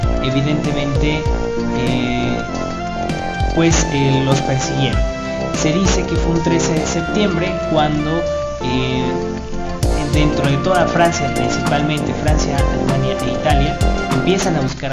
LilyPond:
<<
  \new Staff \with { instrumentName = "Analog synth lead" } { \time 4/4 \key f \major \tempo 4 = 98 e''4 d''8 bes'4. f''4 | e''8 f''8 g''4 a''4 g''4 | e''4 d''8 bes'4. f''4 | e''4 d''4 a'4. r8 |
\key bes \major r8 c''8 d''4 f''8 f''4 r8 | r8 c''8 d''4 f''8 f''4 r8 | }
  \new Staff \with { instrumentName = "Analog polysynth" } { \time 4/4 \key f \major <f bes d' f'>4. r4 <f bes d' f'>8. r16 <f bes d' f'>8 | <f a c' f'>4. r4 <f a c' d'>8. r16 <e g c' e'>8~ | <e g c' e'>4 r4. <e g c' e'>8. r16 <f a d' f'>8~ | <f a d' f'>4 r4 <f a c' f'>8 <f a c' f'>8. r16 <f a c' f'>8 |
\key bes \major <f bes d' f'>4. r4 <f bes d' f'>8. r16 <f bes d' f'>8 | <g c' f' g'>4. r4 <g c' f' g'>8. r16 <g c' f' g'>8 | }
  \new Staff \with { instrumentName = "String machine" } { \time 4/4 \key f \major << { r1 | r1 | r1 | r1 |
\key bes \major <bes d'>1 | <g c'>1 | } \\ { r1 | r1 | r1 | r1 |
f1~ | f1 | } >> }
  \new Staff \with { instrumentName = "Tuba" } { \clef bass \time 4/4 \key f \major bes,,8 r16 bes,,16 bes,,8 bes,,8 bes,,8 bes,8 bes,,8 bes,,8 | f,,8 r16 f,,16 f,,8 f,,8 f,,8 f,8 f,,8 c,8 | r8. c,16 c,8 c,8 c,8 c8 c,8 d,8 | r1 |
\key bes \major bes,,8 bes,,8. r16 bes,,8. r16 bes,,8 bes,,8 g,,8 | f,,8 f,,8. r16 f,,8. r16 f,,8 f,,8 a,,8 | }
  \new DrumStaff \with { instrumentName = "Drums" } \drummode { \time 4/4 bd4 sn8 bd8 bd4 sn4 | r4 sn8 bd8 bd4 sn4 | bd4 sn8 bd8 bd4 sn4 | r4 r4 r4 r4 |
<cymc hh bd>8 <hh bd>8 <hc hh sn>8 hh8 hh8 hh8 <hc hh sn>8 hh8 | <hh bd>8 <hh bd>8 <hc hh sn>8 hh8 <hh bd>8 <hh bd>8 <hc hh sn>8 hh8 | }
>>